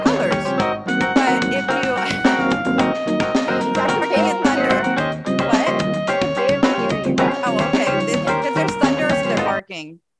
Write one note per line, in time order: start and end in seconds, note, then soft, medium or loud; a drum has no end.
0.01 0.26 D#2 medium
0.01 muted clean electric guitar stroke soft
0.01 muted conga soft
0.06 0.60 C#5 medium
0.06 snare loud
0.16 0.35 C#3 medium
0.16 0.35 F3 medium
0.16 0.35 G3 medium
0.16 0.36 A#3 medium
0.16 muted clean electric guitar stroke medium
0.21 closed hi-hat soft
0.31 0.43 D#2 medium
0.31 0.41 C#4 medium
0.31 0.42 G4 medium
0.31 0.42 C#5 medium
0.31 kick medium
0.31 closed hi-hat medium
0.31 high conga medium
0.31 low conga medium
0.45 0.59 C#3 medium
0.45 0.60 F3 medium
0.45 0.60 G3 medium
0.45 0.60 C4 medium
0.45 0.56 C#4 medium
0.45 0.55 G4 medium
0.45 0.55 C5 medium
0.45 closed hi-hat medium
0.58 0.81 G#1 loud
0.58 0.71 C4 loud
0.58 0.72 F#4 loud
0.58 0.72 A#4 loud
0.58 0.73 D#5 loud
0.58 kick medium
0.58 closed hi-hat medium
0.73 muted clean electric guitar stroke soft
0.86 1.04 D#3 loud
0.86 1.04 F#3 medium
0.86 1.04 A#3 medium
0.86 1.04 C4 loud
0.86 1.66 F#5 loud
0.86 muted clean electric guitar stroke soft
0.86 closed hi-hat medium
0.86 muted conga soft
0.86 high conga medium
1.01 1.11 F#1 medium
1.01 1.12 C4 medium
1.01 1.11 F#4 medium
1.01 1.11 A#4 medium
1.01 kick medium
1.01 closed hi-hat medium
1.15 1.21 A#3 soft
1.15 1.22 D#4 soft
1.15 muted clean electric guitar stroke medium
1.15 snare loud
1.27 1.53 D#3 medium
1.27 1.53 F#3 medium
1.27 1.53 A#3 medium
1.27 1.54 C4 medium
1.27 1.40 C4 medium
1.27 1.41 F#4 medium
1.27 1.40 A#4 medium
1.27 low conga medium
1.42 1.63 G#1 medium
1.42 kick loud
1.42 closed hi-hat medium
1.42 high conga medium
1.56 muted clean electric guitar stroke soft
1.56 snare soft
1.56 closed hi-hat medium
1.56 high conga medium
1.69 1.76 A#3 soft
1.69 1.81 C4 loud
1.69 1.77 D#4 soft
1.69 1.82 F#4 medium
1.69 1.81 A#4 loud
1.69 2.40 F#5 loud
1.69 closed hi-hat medium
1.69 low conga medium
1.82 1.94 G#1 medium
1.82 muted clean electric guitar stroke soft
1.82 kick medium
1.82 snare soft
1.82 closed hi-hat soft
1.96 2.06 C4 medium
1.96 2.07 F#4 medium
1.96 2.07 A#4 medium
1.96 closed hi-hat medium
1.96 muted conga soft
1.96 high conga medium
2.10 2.21 F#1 medium
2.10 muted clean electric guitar stroke soft
2.10 kick loud
2.10 closed hi-hat medium
2.10 high conga medium
2.25 2.49 C4 medium
2.25 2.50 F#4 medium
2.25 2.51 A#4 medium
2.25 snare loud
2.38 2.49 F#1 medium
2.38 2.54 D#3 medium
2.38 2.55 F#3 medium
2.38 2.55 A#3 medium
2.38 2.55 C4 loud
2.38 2.82 F5 loud
2.38 snare soft
2.50 2.62 F#1 medium
2.50 kick medium
2.50 closed hi-hat medium
2.50 muted conga soft
2.50 high conga medium
2.50 low conga medium
2.65 2.80 G1 medium
2.65 2.90 D#3 medium
2.65 2.90 F#3 medium
2.65 2.91 A#3 medium
2.65 2.91 C4 loud
2.65 muted clean electric guitar stroke soft
2.65 closed hi-hat medium
2.78 2.90 G#1 loud
2.78 2.91 C4 medium
2.78 2.92 F#4 medium
2.78 2.92 A#4 medium
2.78 3.64 D#5 loud
2.78 kick loud
2.78 closed hi-hat medium
2.94 snare soft
3.06 3.23 D#3 medium
3.06 3.23 F#3 medium
3.06 3.23 A#3 medium
3.06 3.23 D#4 loud
3.06 muted clean electric guitar stroke soft
3.06 closed hi-hat medium
3.06 muted conga soft
3.06 high conga medium
3.20 3.31 G#1 medium
3.20 3.32 C4 soft
3.20 3.31 F#4 medium
3.20 3.30 A#4 medium
3.20 kick loud
3.20 snare soft
3.20 closed hi-hat medium
3.34 3.40 A#3 soft
3.34 3.41 C4 soft
3.34 muted clean electric guitar stroke soft
3.34 muted fingered electric bass stroke soft
3.34 snare loud
3.47 3.60 F#1 loud
3.47 3.73 D#3 medium
3.47 3.57 F#3 medium
3.47 3.73 F#3 medium
3.47 3.73 A#3 medium
3.47 3.73 C4 medium
3.47 3.59 C4 medium
3.47 3.57 D#4 medium
3.47 3.60 F#4 medium
3.47 3.60 A#4 medium
3.47 3.56 C5 medium
3.47 low conga medium
3.61 4.47 A#4 medium
3.61 muted clean electric guitar stroke soft
3.61 closed hi-hat medium
3.61 high conga medium
3.75 3.86 G#1 medium
3.75 3.84 F#3 loud
3.75 3.84 D#4 medium
3.75 3.84 C5 loud
3.75 muted clean electric guitar stroke soft
3.75 kick medium
3.75 snare soft
3.75 closed hi-hat medium
3.75 high conga medium
3.88 4.00 G#1 loud
3.88 3.95 A#3 soft
3.88 4.01 C4 medium
3.88 3.96 C4 soft
3.88 4.01 F#4 medium
3.88 3.99 A#4 medium
3.88 closed hi-hat loud
3.88 low conga medium
4.01 muted clean electric guitar stroke soft
4.01 snare soft
4.01 closed hi-hat soft
4.14 4.27 G#2 loud
4.14 4.25 F#3 medium
4.14 4.25 C4 medium
4.14 4.25 D#4 medium
4.14 4.25 F#4 medium
4.14 4.26 A#4 medium
4.14 4.25 C5 loud
4.14 open hi-hat medium
4.14 muted conga soft
4.28 muted clean electric guitar stroke soft
4.28 closed hi-hat soft
4.28 high conga medium
4.42 4.65 G#1 medium
4.42 4.99 F#5 medium
4.42 muted clean electric guitar stroke soft
4.42 snare loud
4.56 4.74 D#3 medium
4.56 4.74 F#3 medium
4.56 4.74 A#3 medium
4.56 4.75 C4 medium
4.56 4.74 D#4 loud
4.56 4.74 C5 loud
4.56 muted clean electric guitar stroke soft
4.70 4.82 G#1 loud
4.70 4.80 C4 medium
4.70 4.81 F#4 medium
4.70 4.81 C5 medium
4.70 kick medium
4.70 closed hi-hat medium
4.70 high conga medium
4.70 low conga medium
4.83 4.98 D#3 medium
4.83 4.98 F#3 medium
4.83 4.98 A#3 medium
4.83 4.94 C4 medium
4.83 4.99 C4 loud
4.83 4.94 F#4 medium
4.83 4.94 A#4 medium
4.83 closed hi-hat medium
4.97 5.20 D#2 loud
4.97 5.10 C#4 medium
4.97 5.10 G4 medium
4.97 5.10 C5 medium
4.97 5.12 D#5 medium
4.97 kick medium
4.97 closed hi-hat medium
5.11 muted clean electric guitar stroke soft
5.11 closed hi-hat soft
5.25 5.42 C#3 medium
5.25 5.43 F3 medium
5.25 5.43 G3 medium
5.25 5.43 C4 medium
5.25 6.11 D#5 loud
5.25 muted clean electric guitar stroke soft
5.25 closed hi-hat medium
5.25 high conga medium
5.39 5.50 C#2 medium
5.39 5.50 C#4 medium
5.39 5.50 G4 medium
5.39 5.50 C5 medium
5.39 kick medium
5.39 closed hi-hat medium
5.53 5.60 G3 soft
5.53 5.60 C4 soft
5.53 snare loud
5.53 muted conga soft
5.67 5.92 C#3 medium
5.67 5.92 F3 medium
5.67 5.92 G3 medium
5.67 5.92 A#3 medium
5.67 5.80 C#4 medium
5.67 5.80 G4 medium
5.67 5.79 C5 medium
5.67 low conga medium
5.79 6.02 D#2 medium
5.79 muted clean electric guitar stroke soft
5.79 kick medium
5.79 closed hi-hat medium
5.79 muted conga soft
5.79 high conga medium
5.94 muted clean electric guitar stroke soft
5.94 closed hi-hat medium
5.94 high conga medium
6.07 6.15 G3 soft
6.07 6.15 A#3 soft
6.07 6.21 C#4 medium
6.07 6.21 G4 medium
6.07 6.20 C5 medium
6.07 6.63 C#5 loud
6.07 closed hi-hat medium
6.07 muted conga soft
6.07 low conga medium
6.21 6.32 D#2 medium
6.21 muted clean electric guitar stroke medium
6.21 kick medium
6.21 snare soft
6.35 6.46 C#4 medium
6.35 6.46 G4 medium
6.35 6.47 C5 medium
6.35 closed hi-hat medium
6.35 muted conga soft
6.35 high conga soft
6.48 6.60 C#2 medium
6.48 muted clean electric guitar stroke soft
6.48 kick loud
6.48 closed hi-hat soft
6.48 high conga medium
6.63 6.74 C4 medium
6.63 6.89 G4 medium
6.63 6.89 C5 medium
6.63 6.88 C#5 medium
6.63 snare loud
6.63 muted conga soft
6.74 6.88 C#2 medium
6.74 6.94 C#3 medium
6.74 6.94 F3 medium
6.74 6.94 G3 medium
6.74 6.94 A#3 medium
6.74 6.88 C#4 medium
6.74 snare soft
6.89 7.01 C#2 medium
6.89 7.03 D#5 medium
6.89 muted clean electric guitar stroke soft
6.89 kick medium
6.89 closed hi-hat medium
6.89 muted conga soft
6.89 high conga medium
6.89 low conga medium
7.04 7.18 D2 medium
7.04 7.29 C#3 medium
7.04 7.30 F3 medium
7.04 7.30 G3 medium
7.04 7.30 C4 loud
7.04 muted clean electric guitar stroke soft
7.04 closed hi-hat medium
7.18 7.29 D#2 loud
7.18 7.39 C#4 medium
7.18 7.33 G4 medium
7.18 7.28 G#4 medium
7.18 7.27 A#4 medium
7.18 7.31 C5 medium
7.18 8.24 C#5 loud
7.18 kick medium
7.18 closed hi-hat medium
7.31 muted clean electric guitar stroke soft
7.31 snare soft
7.31 closed hi-hat soft
7.46 7.62 C#3 medium
7.46 7.62 F3 medium
7.46 7.63 G3 medium
7.46 7.63 C4 medium
7.46 muted clean electric guitar stroke soft
7.46 closed hi-hat medium
7.46 muted conga soft
7.46 high conga medium
7.59 7.70 D#2 medium
7.59 7.70 C#4 medium
7.59 7.70 G4 medium
7.59 7.69 C5 medium
7.59 kick medium
7.59 snare soft
7.59 closed hi-hat medium
7.73 7.80 G3 soft
7.73 7.80 D#4 soft
7.73 muted fingered electric bass stroke soft
7.73 muted clean electric guitar stroke soft
7.73 snare loud
7.73 muted conga soft
7.87 7.97 C#2 medium
7.87 8.12 C#3 medium
7.87 8.12 F3 medium
7.87 8.12 G3 medium
7.87 7.99 C#4 medium
7.87 8.13 D#4 medium
7.87 7.99 G4 medium
7.87 7.99 C5 medium
7.87 low conga medium
8.00 muted clean electric guitar stroke soft
8.00 closed hi-hat medium
8.00 muted conga soft
8.00 high conga medium
8.14 8.25 D#2 medium
8.14 muted clean electric guitar stroke soft
8.14 kick medium
8.14 snare soft
8.14 closed hi-hat medium
8.14 high conga medium
8.27 8.39 D#2 loud
8.27 8.34 G3 soft
8.27 8.40 C#4 medium
8.27 8.35 C#4 soft
8.27 8.41 G4 loud
8.27 8.85 A#4 medium
8.27 8.41 C5 medium
8.27 closed hi-hat loud
8.27 muted conga soft
8.27 low conga medium
8.42 muted clean electric guitar stroke soft
8.42 snare soft
8.42 closed hi-hat soft
8.55 8.66 D#3 loud
8.55 8.65 C#4 medium
8.55 8.66 G4 medium
8.55 8.66 C5 medium
8.55 closed hi-hat medium
8.55 muted conga soft
8.55 high conga medium
8.68 kick loud
8.68 closed hi-hat soft
8.68 high conga medium
8.82 9.04 D#2 medium
8.82 9.40 C#5 medium
8.82 muted clean electric guitar stroke soft
8.82 snare loud
8.82 muted conga soft
8.97 9.13 C#3 medium
8.97 9.13 F3 medium
8.97 9.14 G3 medium
8.97 9.14 C4 medium
8.97 muted clean electric guitar stroke soft
9.09 9.20 D#2 medium
9.09 9.20 C#4 medium
9.09 9.21 G4 medium
9.09 9.21 C#5 medium
9.09 kick medium
9.09 closed hi-hat medium
9.09 high conga medium
9.09 low conga medium
9.23 9.37 C#3 loud
9.23 9.38 F3 medium
9.23 9.38 G3 medium
9.23 9.38 A#3 loud
9.23 9.35 C#4 medium
9.23 9.35 G4 soft
9.23 9.34 C5 medium
9.23 closed hi-hat medium
9.37 9.59 G#1 loud
9.37 9.57 C4 medium
9.37 9.51 F#4 medium
9.37 9.49 A#4 medium
9.37 9.59 D#5 medium
9.37 kick medium
9.37 closed hi-hat medium
9.51 muted clean electric guitar stroke soft